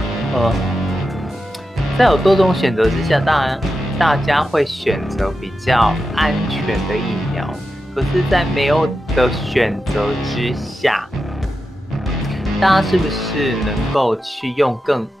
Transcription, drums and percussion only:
0.51 kick loud
0.51 snare loud
0.51 open hi-hat medium
1.29 open hi-hat medium
1.78 kick loud
2.07 kick medium
2.07 open hi-hat soft
2.84 kick loud
2.84 open hi-hat medium
3.63 kick loud
3.63 snare loud
3.63 open hi-hat medium
4.41 open hi-hat medium
5.19 kick loud
5.19 open hi-hat medium
5.82 kick loud
5.82 snare soft
5.96 open hi-hat medium
6.21 kick loud
6.75 kick loud
6.75 snare loud
6.75 open hi-hat medium
7.53 open hi-hat medium
8.02 kick loud
8.31 kick loud
8.31 open hi-hat soft
9.09 kick loud
9.09 open hi-hat medium
9.87 kick loud
9.87 snare loud
9.87 open hi-hat soft
10.65 open hi-hat soft
11.43 kick loud
11.43 open hi-hat medium
12.06 kick loud
12.06 snare soft
12.21 open hi-hat medium
12.45 kick loud
12.99 kick loud
12.99 snare loud
12.99 open hi-hat medium
13.62 kick medium
13.77 kick loud
13.77 open hi-hat medium

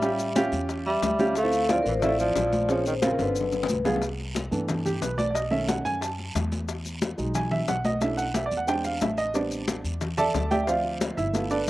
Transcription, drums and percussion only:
0.02 high bongo medium
0.02 high conga soft
0.02 long guiro medium
0.02 maracas medium
0.19 high bongo soft
0.19 high conga soft
0.19 maracas medium
0.35 high bongo medium
0.35 high conga loud
0.35 short guiro medium
0.35 maracas medium
0.52 high bongo soft
0.52 high conga soft
0.52 short guiro medium
0.52 maracas soft
0.69 high bongo medium
0.69 high conga soft
0.69 long guiro medium
0.69 maracas medium
0.85 high bongo soft
0.85 high conga soft
1.02 high bongo medium
1.02 low bongo medium
1.02 high conga medium
1.02 short guiro medium
1.02 maracas medium
1.19 high conga medium
1.19 short guiro medium
1.19 maracas soft
1.35 high bongo medium
1.35 high conga soft
1.35 long guiro medium
1.35 maracas medium
1.52 high conga soft
1.52 maracas medium
1.69 high bongo medium
1.69 high conga loud
1.69 short guiro medium
1.69 maracas medium
1.86 high conga soft
1.86 short guiro medium
1.86 maracas soft
2.02 high bongo medium
2.02 high conga soft
2.02 low conga medium
2.02 long guiro medium
2.02 maracas medium
2.19 high conga soft
2.19 maracas medium
2.36 high bongo medium
2.36 low bongo medium
2.36 high conga soft
2.36 short guiro medium
2.36 maracas medium
2.53 high conga medium
2.53 short guiro medium
2.53 maracas soft
2.69 high bongo medium
2.69 high conga soft
2.69 long guiro medium
2.69 maracas medium
2.86 high bongo soft
2.86 high conga soft
2.86 maracas medium
3.02 high bongo medium
3.02 high conga loud
3.02 short guiro medium
3.02 maracas medium
3.19 high bongo medium
3.19 high conga soft
3.19 short guiro medium
3.19 maracas soft
3.36 high conga soft
3.36 long guiro medium
3.36 maracas medium
3.41 low bongo medium
3.52 low bongo medium
3.52 high conga soft
3.52 maracas medium
3.63 low bongo loud
3.69 high conga medium
3.69 short guiro medium
3.69 maracas medium
3.85 low bongo medium
3.85 high conga medium
3.85 short guiro medium
3.85 maracas soft
3.96 low bongo medium
4.02 high bongo medium
4.02 high conga soft
4.02 long guiro medium
4.02 maracas medium
4.20 high conga soft
4.35 high bongo medium
4.35 high conga medium
4.35 short guiro medium
4.35 maracas medium
4.52 high conga soft
4.52 short guiro medium
4.52 maracas soft
4.69 high bongo medium
4.69 high conga soft
4.69 low conga medium
4.69 long guiro medium
4.69 maracas medium
4.86 high conga soft
4.86 low conga medium
4.86 maracas medium
5.02 high bongo medium
5.02 low bongo medium
5.02 high conga soft
5.02 short guiro medium
5.02 maracas medium
5.19 high conga medium
5.19 short guiro medium
5.19 maracas soft
5.35 high bongo medium
5.35 high conga soft
5.35 long guiro medium
5.35 maracas medium
5.52 high bongo soft
5.52 high conga soft
5.68 high bongo medium
5.68 high conga loud
5.68 short guiro medium
5.68 maracas medium
5.85 high bongo soft
5.85 high conga soft
5.85 short guiro medium
5.85 maracas soft
6.02 high bongo medium
6.02 high conga soft
6.02 long guiro medium
6.02 maracas medium
6.19 high bongo soft
6.19 high conga soft
6.35 high bongo medium
6.35 low bongo medium
6.35 high conga medium
6.35 short guiro medium
6.35 maracas medium
6.52 high conga medium
6.52 short guiro medium
6.52 maracas soft
6.68 high bongo medium
6.68 high conga soft
6.68 long guiro medium
6.68 maracas medium
6.85 high conga soft
6.85 maracas medium
7.02 high bongo medium
7.02 high conga loud
7.02 short guiro medium
7.02 maracas medium
7.18 high conga soft
7.18 short guiro medium
7.18 maracas soft
7.35 high bongo medium
7.35 high conga soft
7.35 low conga medium
7.35 long guiro medium
7.35 maracas medium
7.51 high conga soft
7.51 low conga medium
7.68 high bongo medium
7.68 low bongo medium
7.68 high conga soft
7.68 short guiro medium
7.68 maracas medium
7.85 high conga medium
7.85 short guiro medium
7.85 maracas soft
8.01 high bongo medium
8.01 high conga soft
8.01 long guiro medium
8.01 maracas medium
8.18 high bongo soft
8.18 high conga soft
8.18 maracas medium
8.34 high bongo medium
8.34 high conga loud
8.34 short guiro medium
8.34 maracas medium
8.51 high bongo soft
8.51 high conga soft
8.51 short guiro medium
8.51 maracas soft
8.68 high bongo medium
8.68 high conga soft
8.68 long guiro medium
8.68 maracas medium
8.84 high bongo soft
8.84 high conga soft
8.84 maracas medium
9.01 high bongo medium
9.01 low bongo medium
9.01 high conga medium
9.01 short guiro medium
9.01 maracas medium
9.18 short guiro medium
9.18 maracas soft
9.34 high bongo medium
9.34 high conga soft
9.34 long guiro medium
9.34 maracas medium
9.51 high conga soft
9.51 maracas medium
9.68 high bongo medium
9.68 high conga loud
9.68 short guiro medium
9.68 maracas medium
9.85 high conga soft
9.85 short guiro medium
9.85 maracas soft
10.01 high bongo medium
10.01 high conga soft
10.01 low conga medium
10.01 long guiro medium
10.01 maracas medium
10.18 high conga soft
10.18 low conga medium
10.18 maracas medium
10.34 high bongo medium
10.34 low bongo medium
10.34 high conga soft
10.34 short guiro medium
10.34 maracas medium
10.51 high conga medium
10.51 short guiro medium
10.51 maracas soft
10.67 high bongo medium
10.67 high conga soft
10.67 long guiro medium
10.67 maracas medium
10.84 high bongo soft
10.84 high conga soft
11.01 high bongo medium
11.01 high conga loud
11.01 short guiro medium
11.01 maracas medium
11.18 high bongo soft
11.18 high conga soft
11.18 short guiro medium
11.18 maracas soft
11.34 high bongo medium
11.34 high conga soft
11.34 long guiro medium
11.34 maracas medium
11.50 high bongo soft
11.50 high conga soft
11.50 maracas medium

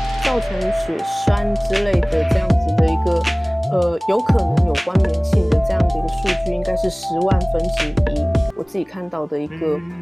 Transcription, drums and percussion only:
0.05 closed hi-hat medium
0.09 closed hi-hat medium
0.14 closed hi-hat medium
0.19 closed hi-hat medium
0.24 clap loud
0.24 closed hi-hat medium
0.42 closed hi-hat medium
0.61 closed hi-hat medium
0.80 closed hi-hat medium
0.99 closed hi-hat medium
1.18 closed hi-hat medium
1.27 kick loud
1.37 closed hi-hat medium
1.56 closed hi-hat medium
1.60 closed hi-hat medium
1.65 closed hi-hat medium
1.70 closed hi-hat medium
1.74 clap loud
1.74 closed hi-hat medium
1.93 kick loud
1.93 closed hi-hat medium
2.03 cross-stick medium
2.12 closed hi-hat loud
2.31 kick medium
2.31 open hi-hat medium
2.50 kick loud
2.50 closed hi-hat medium
2.69 closed hi-hat medium
2.78 kick loud
2.88 closed hi-hat medium
3.07 closed hi-hat medium
3.11 closed hi-hat medium
3.16 closed hi-hat medium
3.21 closed hi-hat medium
3.25 clap loud
3.25 closed hi-hat medium
3.44 closed hi-hat medium
3.63 closed hi-hat medium
3.82 closed hi-hat medium
4.01 closed hi-hat medium
4.19 closed hi-hat medium
4.29 kick loud
4.39 closed hi-hat medium
4.57 kick medium
4.57 closed hi-hat medium
4.76 clap loud
4.76 closed hi-hat medium
4.95 kick loud
4.95 closed hi-hat medium
5.00 closed hi-hat medium
5.05 cross-stick medium
5.05 closed hi-hat medium
5.09 closed hi-hat medium
5.14 closed hi-hat medium
5.33 kick medium
5.33 open hi-hat medium
5.52 kick loud
5.52 closed hi-hat medium
5.70 closed hi-hat medium
5.80 kick loud
5.90 closed hi-hat medium
6.08 closed hi-hat medium
6.13 closed hi-hat medium
6.18 closed hi-hat medium
6.23 closed hi-hat medium
6.27 clap loud
6.27 closed hi-hat medium
6.46 closed hi-hat medium
6.65 closed hi-hat loud
6.84 closed hi-hat medium
7.03 closed hi-hat medium
7.21 closed hi-hat medium
7.31 kick loud
7.41 closed hi-hat medium
7.59 closed hi-hat medium
7.64 closed hi-hat medium
7.69 closed hi-hat medium
7.74 closed hi-hat medium
7.78 clap loud
7.78 closed hi-hat medium
7.97 kick loud
7.97 closed hi-hat medium
8.07 cross-stick loud
8.16 closed hi-hat medium
8.35 kick medium
8.35 open hi-hat medium

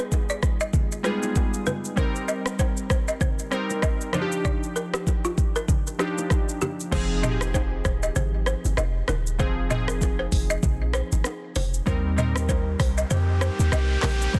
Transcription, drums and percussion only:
0.00 high bongo medium
0.12 kick medium
0.12 high bongo medium
0.12 shaker medium
0.29 shaker medium
0.43 kick medium
0.43 cross-stick medium
0.43 low bongo soft
0.43 shaker medium
0.60 shaker medium
0.73 kick loud
0.73 low conga medium
0.73 shaker medium
0.92 shaker medium
1.04 cross-stick medium
1.04 shaker soft
1.23 low bongo medium
1.23 shaker soft
1.36 kick loud
1.36 high bongo medium
1.36 shaker medium
1.54 shaker medium
1.66 high bongo medium
1.66 low bongo medium
1.66 low conga medium
1.66 shaker soft
1.85 shaker soft
1.97 kick medium
1.97 low conga medium
1.97 shaker medium
2.16 shaker soft
2.28 shaker medium
2.46 cross-stick loud
2.46 high bongo medium
2.46 shaker medium
2.59 kick medium
2.59 high bongo medium
2.59 shaker medium
2.77 shaker medium
2.90 kick medium
2.90 cross-stick medium
2.90 low bongo medium
2.90 shaker medium
3.08 shaker soft
3.21 kick loud
3.21 low conga medium
3.21 shaker medium
3.39 shaker medium
3.52 cross-stick medium
3.52 shaker soft
3.70 low bongo medium
3.70 shaker medium
3.82 kick medium
3.82 cross-stick medium
3.82 high bongo medium
3.82 shaker medium
4.01 shaker medium
4.13 cross-stick medium
4.13 high bongo medium
4.13 low bongo medium
4.13 low conga medium
4.13 shaker soft
4.32 shaker soft
4.45 kick medium
4.45 low conga medium
4.45 shaker medium
4.63 shaker soft
4.76 shaker medium
4.94 cross-stick loud
4.94 high bongo medium
4.94 shaker medium
5.07 kick medium
5.07 high bongo medium
5.07 low bongo medium
5.07 shaker medium
5.25 shaker medium
5.38 kick medium
5.38 low bongo medium
5.38 shaker medium
5.56 shaker medium
5.68 kick loud
5.68 low conga medium
5.68 shaker medium
5.87 shaker medium
5.99 cross-stick medium
5.99 shaker soft
6.18 low bongo medium
6.18 shaker medium
6.30 kick medium
6.30 cross-stick medium
6.30 high bongo medium
6.30 shaker medium
6.49 shaker medium
6.61 high bongo medium
6.61 low bongo medium
6.61 low conga medium
6.61 shaker soft
6.80 shaker soft
6.92 kick loud
6.92 crash medium
6.92 low conga medium
6.92 shaker medium
7.24 mid tom medium
7.24 shaker medium
7.41 cross-stick loud
7.41 high bongo medium
7.41 shaker medium
7.54 kick medium
7.54 high bongo medium
7.54 low bongo medium
7.54 shaker medium
7.85 kick loud
7.85 cross-stick medium
7.85 shaker medium
8.03 shaker medium
8.16 low conga medium
8.16 shaker medium
8.46 cross-stick medium
8.46 shaker medium
8.65 low bongo medium
8.65 shaker medium
8.77 cross-stick medium
8.77 high bongo medium
8.77 shaker medium
9.08 cross-stick medium
9.08 high bongo medium
9.08 low bongo medium
9.08 low conga medium
9.08 shaker soft
9.27 shaker medium
9.40 kick loud
9.40 low conga medium
9.40 shaker medium
9.71 mid tom medium
9.71 shaker medium
9.88 cross-stick loud
9.88 high bongo medium
9.88 shaker medium
10.01 kick medium
10.01 high bongo medium
10.01 low bongo medium
10.01 shaker medium
10.32 kick medium
10.32 open hi-hat medium
10.32 shaker medium
10.50 shaker medium
10.63 kick loud
10.63 low conga medium
10.63 shaker medium
10.94 cross-stick loud
10.94 shaker soft
11.12 low bongo medium
11.12 shaker medium
11.24 cross-stick medium
11.24 high bongo medium
11.24 shaker medium
11.56 open hi-hat medium
11.56 high bongo medium
11.56 low bongo medium
11.56 low conga medium
11.56 shaker soft
11.74 shaker medium
11.87 kick loud
11.87 low conga medium
11.87 shaker medium
12.18 mid tom loud
12.18 shaker medium
12.36 cross-stick loud
12.36 high bongo medium
12.36 shaker medium
12.49 kick medium
12.49 high bongo medium
12.49 low bongo medium
12.49 shaker medium
12.80 kick medium
12.80 cross-stick medium
12.80 open hi-hat medium
12.80 shaker medium
12.98 shaker medium
13.10 low conga medium
13.10 shaker medium
13.41 cross-stick medium
13.41 shaker medium
13.60 low bongo medium
13.60 shaker medium
13.72 cross-stick medium
13.72 high bongo medium
13.72 shaker medium
14.03 cross-stick medium
14.03 clap loud
14.03 open hi-hat medium
14.03 high bongo medium
14.03 low bongo medium
14.03 low conga medium
14.03 shaker medium
14.22 shaker medium
14.34 kick loud
14.34 low conga medium
14.34 shaker medium

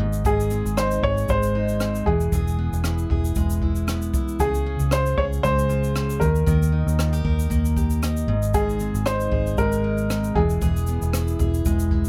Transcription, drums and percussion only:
0.13 shaker soft
0.25 kick loud
0.25 shaker medium
0.40 shaker soft
0.50 shaker soft
0.66 shaker medium
0.77 cross-stick medium
0.77 shaker medium
0.91 shaker soft
1.03 kick medium
1.18 shaker soft
1.28 kick medium
1.28 shaker medium
1.43 shaker medium
1.68 shaker soft
1.80 cross-stick medium
1.80 shaker medium
1.95 shaker soft
2.06 kick medium
2.20 shaker soft
2.32 kick loud
2.32 shaker medium
2.48 shaker soft
2.73 shaker soft
2.84 cross-stick medium
2.84 shaker medium
2.98 shaker soft
3.10 kick medium
3.25 shaker soft
3.35 kick medium
3.35 shaker medium
3.50 shaker medium
3.62 kick medium
3.75 shaker soft
3.88 cross-stick medium
3.88 shaker medium
4.02 shaker soft
4.14 kick medium
4.14 shaker medium
4.28 shaker soft
4.40 kick loud
4.40 shaker medium
4.54 shaker soft
4.80 shaker soft
4.91 cross-stick medium
4.91 shaker medium
5.06 shaker soft
5.18 kick medium
5.33 shaker soft
5.44 kick medium
5.44 shaker medium
5.59 shaker medium
5.70 shaker soft
5.84 shaker soft
5.96 cross-stick medium
5.96 shaker medium
6.10 shaker soft
6.21 kick medium
6.21 shaker medium
6.35 shaker soft
6.47 kick loud
6.47 shaker medium
6.62 shaker soft
6.88 shaker medium
6.99 cross-stick medium
6.99 shaker medium
7.13 shaker soft
7.25 kick medium
7.39 shaker soft
7.51 kick medium
7.51 shaker medium
7.65 shaker medium
7.77 kick medium
7.77 shaker soft
7.90 shaker soft
8.03 cross-stick medium
8.03 shaker medium
8.17 shaker soft
8.42 shaker soft
8.54 kick loud
8.54 shaker medium
8.69 shaker soft
8.79 shaker soft
8.95 shaker soft
9.06 cross-stick medium
9.06 shaker medium
9.20 shaker soft
9.32 kick medium
9.47 shaker soft
9.58 kick medium
9.58 shaker medium
9.72 shaker medium
9.98 shaker soft
10.10 cross-stick medium
10.10 shaker medium
10.24 shaker soft
10.35 kick loud
10.49 shaker soft
10.62 kick loud
10.62 shaker medium
10.77 shaker soft
10.87 shaker medium
11.02 shaker medium
11.13 cross-stick medium
11.13 shaker medium
11.28 shaker soft
11.39 kick medium
11.39 shaker soft
11.54 shaker soft
11.65 kick medium
11.65 shaker medium
11.79 shaker medium
11.91 kick medium
12.05 shaker soft

